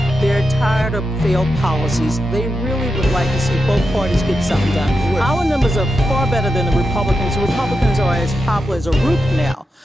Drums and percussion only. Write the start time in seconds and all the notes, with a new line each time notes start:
3.03 kick, crash
3.77 kick, open hi-hat
4.14 kick
4.51 snare, open hi-hat
4.88 kick
5.25 open hi-hat
5.62 kick
5.98 kick, open hi-hat
6.72 kick, open hi-hat
7.09 kick
7.46 snare, open hi-hat
7.82 kick
8.19 open hi-hat
8.93 kick, open hi-hat